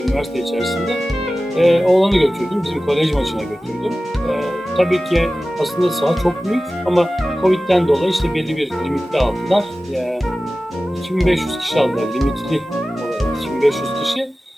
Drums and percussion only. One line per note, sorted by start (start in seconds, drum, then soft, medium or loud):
0.08 kick loud
0.23 snare soft
0.34 snare soft
0.59 snare soft
0.74 snare soft
0.85 snare soft
1.00 snare soft
1.10 kick medium
1.35 snare soft
1.49 snare soft
1.62 snare soft
1.87 snare soft
2.12 kick medium
2.37 snare soft
2.62 snare soft
2.88 snare soft
3.02 snare soft
3.13 kick loud
3.38 snare soft
3.65 snare soft
3.90 snare soft
4.04 snare soft
4.15 kick loud
4.41 snare soft
4.65 snare soft
4.91 snare soft
5.05 snare soft
5.16 kick loud
5.41 snare soft
5.55 snare soft
5.65 snare soft
5.80 snare soft
5.91 snare soft
6.05 snare soft
6.17 kick medium
6.43 snare soft
6.68 snare soft
6.94 snare soft
7.19 kick medium
7.44 snare soft
7.69 snare soft
7.94 snare soft
8.09 snare soft
8.20 kick medium
8.45 snare soft
8.70 snare soft
8.96 snare soft
9.11 snare soft
9.20 kick loud
9.34 snare soft
9.45 snare soft
9.59 snare soft
9.70 snare soft
9.83 snare soft
9.94 snare soft
10.21 kick medium
10.46 snare soft
10.70 snare soft
10.95 snare soft
11.21 kick loud
11.45 snare soft
11.71 snare soft
11.96 snare soft
12.10 snare soft
12.21 kick loud
12.46 snare soft
12.71 snare soft
12.96 snare soft
13.11 snare soft
13.20 kick loud
13.34 snare soft
13.45 snare soft
13.59 snare soft
13.70 snare soft
13.83 snare soft
13.94 snare soft